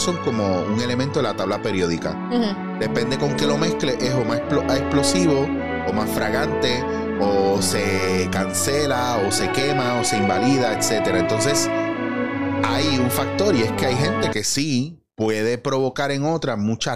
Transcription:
Already playing: grand piano G2, cello section G2, harp G2 A3 A4, viola section B3 A4, violin section C#5 C#6
0.24 grand piano A3 B3 A4, harp A4
0.65 harp B3, violin section B4 B5
1.08 grand piano A2, cello section A2, harp A2, viola section C#4 A4, violin section A4 A5
1.54 harp A3
1.94 cello section F#3, french horn section F#3, grand piano A3 C#4 A4, viola section E4, violin section F#4, flute F#4, harp A4
2.39 harp C#4, viola section A4
2.79 grand piano D2, double bass section D2, harp D3, cello section A3, french horn section A3, viola section F#4, violin section A4, flute A4
3.01 grand piano A4
3.21 harp D4, grand piano G4, viola section B4
3.42 grand piano A4
3.61 grand piano D4, viola section A4, harp A4
3.83 grand piano E4
3.99 french horn section D4, cello section D4, viola section F#4, harp F#4, violin section D5, flute D5
4.03 grand piano D4
4.22 grand piano A4
4.38 double bass section E2, grand piano E2, harp E3, french horn section C#4, cello section C#4, viola section A4, violin section C#5, flute C#5
4.60 grand piano G4
4.81 harp B3, grand piano F#4
5.00 grand piano G4
5.19 grand piano B3, viola section G4, harp G4
5.39 grand piano C#4
5.57 french horn section B3, cello section B3, grand piano B3, violin section B4, flute B4
5.78 grand piano G4
5.97 grand piano E2, harp E3, cello section A3, french horn section A3, viola section A4, flute A4, violin section A4
6.19 grand piano A4
6.36 harp C#4, grand piano G4, viola section B4
6.57 grand piano A4
6.77 grand piano C#4, harp A4, viola section C#5
6.98 grand piano D4
7.17 cello section G3, french horn section G3, grand piano C#4, harp C#4, violin section G4, flute G4, viola section B4
7.39 grand piano A4
7.55 double bass section F#2, grand piano F#2, harp F#2, cello section F#3, violin section F#4, flute F#4, viola section A4
7.59 french horn section F#3
7.78 grand piano A4
7.99 harp A3, grand piano G4
8.18 grand piano A4
8.37 grand piano D4, harp A4, viola section D5
8.59 grand piano E4
8.77 harp D4, grand piano D4
8.97 grand piano A4
9.14 double bass section A1, harp A2, grand piano A2, cello section F#4, french horn section F#4, viola section C#5, flute F#5, violin section F#5
9.38 grand piano A4
9.56 harp A3, grand piano G4
9.76 grand piano A4
9.95 grand piano C#4, harp A4, viola section B4
10.16 grand piano D4
10.36 grand piano C#4, harp C#4
10.55 grand piano A4
10.75 harp E3, grand piano E3, cello section E4, french horn section E4, viola section A4, violin section E5, flute E5
10.98 grand piano A4
11.16 harp A3, grand piano G4, viola section C#5
11.36 grand piano A4
11.57 grand piano C#4
11.76 grand piano D4
11.93 french horn section B3, cello section B3, harp C#4, violin section B4, flute B4
11.97 grand piano C#4
12.17 grand piano A4
12.33 double bass section G1, harp G2, grand piano G2, cello section C#4, french horn section C#4, viola section B4, violin section C#5, flute C#5
12.56 grand piano A4
12.74 harp A3, grand piano G4, viola section A4
12.96 grand piano A4
13.14 grand piano B3, harp A4
13.37 grand piano C#4
13.52 cello section B3, french horn section B3, harp B3, violin section B4, flute B4
13.58 grand piano B3
13.72 cello section G3, french horn section G3, violin section G4, flute G4
13.77 grand piano A4
13.91 harp D3, cello section A3, french horn section A3, violin section A4, flute A4, viola section C#5
13.96 grand piano D3
14.16 grand piano A4

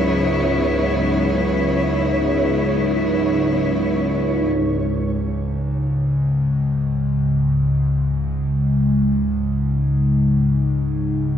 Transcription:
Already playing: synth drone C#2 G#2, cello section C#3 F#3 B3 E4, synth texture C#5
4.47 synth drone C#2 G#2

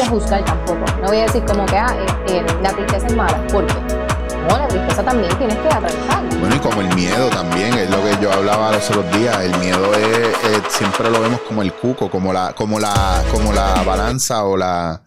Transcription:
0.05 808-style bass A1, synth keys A3 G#4 B4 C#5, analog synth pad A3 C#4 G#4, kalimba C#5, kick, clap, closed hi-hat, riser
0.09 synth keys D#5
0.27 closed hi-hat
0.47 kick, clap, closed hi-hat
0.67 kalimba C#5, closed hi-hat
0.87 kick, clap, closed hi-hat
0.98 kalimba A4
1.07 closed hi-hat
1.27 synth keys A3 G#4 B4 C#5 E5, kalimba C#5, kick, clap, closed hi-hat
1.48 808-style bass A1, supersaw synth A3 E4 G#4 B4 C#5 E5, kalimba B4, closed hi-hat
1.66 808-style bass A1, synth keys A3 G#4 B4 C#5 D#5, kalimba B4, kick, clap, closed hi-hat
1.88 closed hi-hat
2.08 kick, clap, closed hi-hat
2.28 kalimba B4, closed hi-hat
2.48 kick, clap, closed hi-hat
2.59 kalimba G#4
2.69 closed hi-hat
2.88 synth keys B3 F#4 A4 F#5, kalimba B4, kick, clap, closed hi-hat
3.09 808-style bass B1, analog synth pad B3 D#4, supersaw synth B3 F#4 A4 C#5 F#5, kalimba A4, closed hi-hat
3.27 808-style bass B1, synth keys B3 F#4 A4, supersaw synth B3 A4 C#5, kalimba D#5, kick, clap, closed hi-hat
3.31 synth keys D#5
3.49 closed hi-hat
3.69 kick, clap, closed hi-hat
3.89 kalimba D#5, closed hi-hat
4.09 kick, clap, closed hi-hat
4.20 kalimba B4
4.30 closed hi-hat
4.49 synth keys B3 F#4 A4 F#5, kalimba D#5, kick, clap, closed hi-hat
4.70 808-style bass B1, supersaw synth B3 F#4 A4 C#5 F#5, kalimba C#5, closed hi-hat
4.88 808-style bass B1, synth keys B3 F#4 A4 D#5, supersaw synth B3 F#4 A4 C#5 D#5, kalimba B4, kick, clap, closed hi-hat
5.10 closed hi-hat
5.30 kick, clap, closed hi-hat
5.50 kalimba B4, closed hi-hat
5.71 kick, clap, closed hi-hat
5.81 kalimba G#4
5.91 closed hi-hat
6.10 synth keys B3 F#4 A4 F#5, kalimba F#4, kick, clap, closed hi-hat
6.31 808-style bass B1, supersaw synth B3 F#4 A4 C#5 F#5, kalimba E4, closed hi-hat
6.49 808-style bass G#1, synth keys G#3 G#4 B4, analog synth pad G#3 D#4 F#4 B4, supersaw synth G#3 B4 D#5, kalimba F#5, kick, clap, closed hi-hat
6.53 synth keys F#5
6.71 clap, closed hi-hat
6.91 kick, clap, closed hi-hat
7.12 kalimba F#5, clap, open hi-hat
7.32 kick, clap, closed hi-hat
7.42 kalimba D#5
7.52 clap, closed hi-hat
7.71 synth keys G#3 G#4 B4 G#5, kalimba F#5, kick, clap, closed hi-hat
7.92 808-style bass G#1, supersaw synth G#3 G#4 B4 D#5 G#5, kalimba E5, clap, closed hi-hat
8.10 808-style bass G#1, synth keys G#3 G#4 B4, supersaw synth G#3 G#4 B4 D#5 F#5, kalimba D#5, kick, clap, closed hi-hat
8.14 synth keys F#5
8.32 clap, closed hi-hat
8.52 kick, clap, closed hi-hat
8.73 kalimba D#5, clap, open hi-hat
8.93 kick, clap, closed hi-hat
9.03 kalimba B4
9.13 clap, closed hi-hat
9.32 synth keys C#4 B4 D#5 E5, kalimba D#5, kick, clap, closed hi-hat
9.53 808-style bass C#2, analog synth pad C#3 B3 E4, supersaw synth C#4 G#4 B4 D#5 E5, kalimba C#5, clap, closed hi-hat
9.71 808-style bass C#2, synth keys C#4 B4 D#6, supersaw synth C#4, kalimba B4, kick, clap, closed hi-hat
9.75 synth keys E4
9.84 clap
9.93 clap, closed hi-hat
10.04 clap
10.14 kick, clap, closed hi-hat
10.24 clap
10.34 kalimba B4, clap, open hi-hat
10.44 clap
10.54 kick, clap, closed hi-hat
10.64 kalimba G#4, clap
10.74 clap, closed hi-hat
10.84 clap
10.93 synth keys C#4 B4 D#5 E5, kalimba B4, kick, clap, closed hi-hat
11.04 clap
11.14 808-style bass C#2, supersaw synth C#4 G#4 B4 D#5 E5, kalimba A4, clap, closed hi-hat
11.25 clap
12.75 closed hi-hat
12.80 closed hi-hat
12.86 closed hi-hat
12.90 closed hi-hat
12.95 808-style bass A1, analog synth pad A3 C#4 G#4, supersaw synth A3 E4 G#4 B4 C#5 D#5, kalimba C#5, kick, closed hi-hat, crash, sub drop
13.16 closed hi-hat
13.36 closed hi-hat
13.46 closed hi-hat
13.56 kalimba C#5, closed hi-hat
13.76 snare, closed hi-hat
13.86 kalimba A4
13.96 closed hi-hat

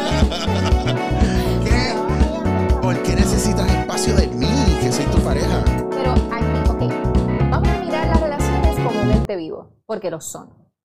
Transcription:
Already playing: french horn section D3 A3 B3 F#4, tine electric piano F#3 A3 B3 D4 A4
0.10 fingered electric bass D2, clean electric guitar D4 F#4 A4, closed hi-hat
0.22 kick, snare
0.35 muted clean electric guitar stroke, closed hi-hat
0.46 fingered electric bass F#2, tine electric piano F#3 A3 B3 D4 A4, clean electric guitar D4 F#4 A4, string section A4 A5, closed hi-hat
0.60 clean electric guitar D4 F#4 A4, closed hi-hat
0.71 string section F#4 F#5, muted clean electric guitar stroke, kick, closed hi-hat
0.85 fingered electric bass B2, string section E4 E5, muted clean electric guitar stroke, closed hi-hat
0.95 tine electric piano F#3 A3 B3 D4 E4, clean electric guitar D4 F#4 A4, string section F#4 F#5, closed hi-hat
1.09 fingered electric bass B1, muted clean electric guitar stroke, closed hi-hat
1.21 fingered electric bass B1, muted clean electric guitar stroke, kick, snare
1.35 clean electric guitar D4 F#4 B4, kick, closed hi-hat
1.45 fingered electric bass A#1, tine electric piano F#3 A3 B3 D4 A4, muted clean electric guitar stroke, snare, open hi-hat
1.60 muted clean electric guitar stroke, closed hi-hat
1.70 fingered electric bass B1, clean electric guitar D4 F#4 A4, kick, closed hi-hat
1.84 muted clean electric guitar stroke
1.95 tine electric piano F#3 A3 B3 D4 A4, muted clean electric guitar stroke, closed hi-hat
2.08 fingered electric bass D2, clean electric guitar D4 F#4 A4, closed hi-hat
2.20 muted clean electric guitar stroke, kick, snare
2.33 muted clean electric guitar stroke, closed hi-hat
2.44 fingered electric bass F#2, tine electric piano F#3 A3 B3 D4 A4, clean electric guitar D4 F#4 A4, closed hi-hat
2.59 clean electric guitar D4 F#4 A4, closed hi-hat
2.68 muted clean electric guitar stroke, kick, closed hi-hat
2.83 fingered electric bass B2, muted clean electric guitar stroke
2.94 tine electric piano F#3 A3 B3 D4 A4, clean electric guitar D4 F#4 A4, closed hi-hat
3.08 fingered electric bass B1, muted clean electric guitar stroke, closed hi-hat
3.19 fingered electric bass B1, muted clean electric guitar stroke, kick, snare
3.33 clean electric guitar D4 F#4 B4, kick
3.44 fingered electric bass A#1, tine electric piano F#3 A3 B3 D4 A4, muted clean electric guitar stroke, open hi-hat
3.57 muted clean electric guitar stroke, closed hi-hat
3.68 fingered electric bass B1, french horn section D#3, clean electric guitar B3 D#4 A4, string section F#4 F#5, kick, closed hi-hat
3.83 muted clean electric guitar stroke
3.92 tine electric piano F#3 A3 B3 D#4 A4, string section G#4 G#5, muted clean electric guitar stroke, closed hi-hat
4.06 fingered electric bass D2, clean electric guitar B3 D#4 A4, closed hi-hat
4.18 kick, snare
4.32 muted clean electric guitar stroke
4.42 fingered electric bass D#2, tine electric piano F#3 A3 B3 D#4 A4, clean electric guitar B3 D#4 A4, string section A4 A5, closed hi-hat
4.56 clean electric guitar B3 D#4 A4, closed hi-hat
4.66 string section G#4 G#5, muted clean electric guitar stroke, kick, closed hi-hat
4.81 fingered electric bass B2, string section F#4 F#5, muted clean electric guitar stroke, closed hi-hat
4.91 tine electric piano F#3 A3 B3 D#4 A4, clean electric guitar B3 D#4 A4, string section D#4 D#5, closed hi-hat
5.06 fingered electric bass B1, muted clean electric guitar stroke, closed hi-hat
5.17 fingered electric bass B1, muted clean electric guitar stroke, kick, snare
5.31 clean electric guitar B3 D#4 B4, kick, closed hi-hat
5.41 fingered electric bass A#1, tine electric piano F#3 A3 B3 D#4 A4, muted clean electric guitar stroke, snare, open hi-hat
5.55 muted clean electric guitar stroke, closed hi-hat
5.66 fingered electric bass B1, clean electric guitar B3 D#4 A4, french horn section C#4, kick, closed hi-hat
5.80 muted clean electric guitar stroke
5.91 tine electric piano F#3 A3 B3 D#4 A4, muted clean electric guitar stroke, closed hi-hat
6.04 fingered electric bass D2, clean electric guitar B3 D#4 A4, closed hi-hat
6.16 kick, snare
6.29 muted clean electric guitar stroke, closed hi-hat
6.40 fingered electric bass D#2, tine electric piano F#3 A3 B3 D#4 A4, clean electric guitar B3 D#4 A4, closed hi-hat
6.54 clean electric guitar B3 D#4 A4, closed hi-hat
6.64 muted clean electric guitar stroke, kick, closed hi-hat
6.79 fingered electric bass B2, muted clean electric guitar stroke, closed hi-hat
6.90 tine electric piano F#3 A3 B3 D#4 A4, clean electric guitar B3 D#4 A4, closed hi-hat
7.04 fingered electric bass B1, muted clean electric guitar stroke, closed hi-hat
7.15 fingered electric bass B1, muted clean electric guitar stroke, kick, snare
7.28 clean electric guitar B3 D#4 B4
7.39 fingered electric bass C#2, french horn section C#3 B3 F4 G#4, tine electric piano F3 G#3 B3 C#4 G#4, clean electric guitar B3 F4 G#4, mid tom
7.53 muted clean electric guitar stroke, floor tom
7.64 clean electric guitar B3 F4 G#4, string section F4 F5, kick, closed hi-hat
7.78 muted clean electric guitar stroke
7.88 tine electric piano F3 G#3 B3 C#4 G#4, string section G#4 G#5, muted clean electric guitar stroke, closed hi-hat
8.02 fingered electric bass B1, clean electric guitar B3 F4 G#4, closed hi-hat
8.13 muted clean electric guitar stroke, kick, snare
8.27 muted clean electric guitar stroke
8.38 fingered electric bass C#2, tine electric piano F3 G#3 B3 C#4 G#4, clean electric guitar B3 F4 G#4, string section A4 A5, closed hi-hat
8.52 clean electric guitar B3 F4 G#4, closed hi-hat
8.63 string section G#4 G#5, muted clean electric guitar stroke, kick, closed hi-hat
8.77 fingered electric bass C#3, clean electric guitar B3 F4 G#4, string section F#4 F#5
8.88 tine electric piano F3 G#3 B3 C#4 G#4, string section G#4 G#5, muted clean electric guitar stroke, closed hi-hat
9.02 fingered electric bass B2, muted clean electric guitar stroke, closed hi-hat
9.13 fingered electric bass C#2, muted clean electric guitar stroke, kick, snare

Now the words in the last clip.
¿Qué? ¿Por qué necesitas espacio de mí, que soy tu pareja? Pero aquí, ok, vamos a mirar las relaciones como un ente vivo, porque lo son.